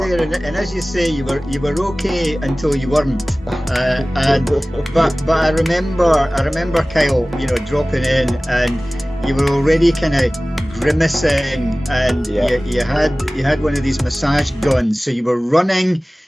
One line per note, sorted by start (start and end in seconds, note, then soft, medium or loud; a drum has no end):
0.00 3.27 F#1 medium
0.00 10.90 F#3 medium
0.00 3.29 B3 medium
0.00 10.90 B3 medium
0.00 14.81 E4 medium
0.00 3.29 G#4 medium
0.00 3.29 B4 medium
0.19 low bongo medium
0.34 closed hi-hat medium
0.58 low bongo soft
0.82 closed hi-hat soft
1.05 closed hi-hat soft
1.29 closed hi-hat soft
1.29 low bongo medium
1.53 closed hi-hat soft
1.77 closed hi-hat medium
2.00 closed hi-hat soft
2.09 low bongo medium
2.25 closed hi-hat medium
2.48 low bongo soft
2.72 closed hi-hat medium
2.96 closed hi-hat soft
3.20 closed hi-hat medium
3.28 10.88 F#1 medium
3.28 14.81 E4 medium
3.28 14.81 E5 medium
3.28 kick loud
3.28 closed hi-hat medium
3.52 low bongo medium
3.67 10.90 A4 medium
3.67 kick medium
3.67 closed hi-hat medium
3.76 finger snap loud
3.76 closed hi-hat medium
4.23 closed hi-hat medium
4.47 4.73 A4 medium
4.47 kick loud
4.47 closed hi-hat medium
4.47 low bongo medium
4.62 closed hi-hat medium
4.86 finger snap loud
5.10 closed hi-hat soft
5.18 closed hi-hat medium
5.34 5.59 A4 medium
5.42 low bongo medium
5.57 kick medium
5.57 closed hi-hat medium
5.66 finger snap loud
5.66 closed hi-hat medium
6.05 6.30 A4 medium
6.14 closed hi-hat medium
6.37 7.06 C#5 medium
6.37 kick loud
6.37 closed hi-hat medium
6.53 closed hi-hat medium
6.76 finger snap loud
6.76 kick loud
7.01 closed hi-hat soft
7.01 low bongo medium
7.09 kick loud
7.09 closed hi-hat medium
7.33 low bongo medium
7.48 kick medium
7.48 closed hi-hat medium
7.57 finger snap loud
7.57 closed hi-hat medium
8.04 closed hi-hat medium
8.28 kick loud
8.28 closed hi-hat medium
8.28 low bongo medium
8.44 closed hi-hat medium
8.67 finger snap loud
8.91 closed hi-hat soft
9.00 closed hi-hat medium
9.24 low bongo medium
9.39 kick medium
9.39 closed hi-hat medium
9.47 finger snap loud
9.47 closed hi-hat medium
9.95 closed hi-hat medium
10.19 kick loud
10.19 closed hi-hat medium
10.34 closed hi-hat medium
10.58 finger snap loud
10.58 kick loud
10.82 closed hi-hat soft
10.82 low bongo medium
10.90 14.81 F#1 medium
10.90 14.81 F#3 loud
10.90 kick loud
10.90 closed hi-hat soft
11.14 low bongo medium
11.27 14.81 B3 medium
11.27 kick medium
11.27 closed hi-hat medium
11.34 14.81 G#4 medium
11.34 finger snap loud
11.34 closed hi-hat medium
11.86 closed hi-hat medium
12.09 12.35 G#4 medium
12.09 kick loud
12.09 closed hi-hat medium
12.09 low bongo soft
12.25 closed hi-hat medium
12.48 finger snap loud
12.72 closed hi-hat soft
12.80 closed hi-hat medium
12.96 13.21 G#4 medium
13.04 low bongo medium
13.20 13.52 F#4 medium
13.20 kick medium
13.20 closed hi-hat medium
13.28 finger snap loud
13.28 closed hi-hat medium
13.76 closed hi-hat medium
13.99 kick loud
13.99 closed hi-hat medium
14.15 closed hi-hat medium
14.39 finger snap loud
14.39 kick loud
14.63 closed hi-hat soft
14.63 low bongo medium
14.71 kick loud
14.71 closed hi-hat medium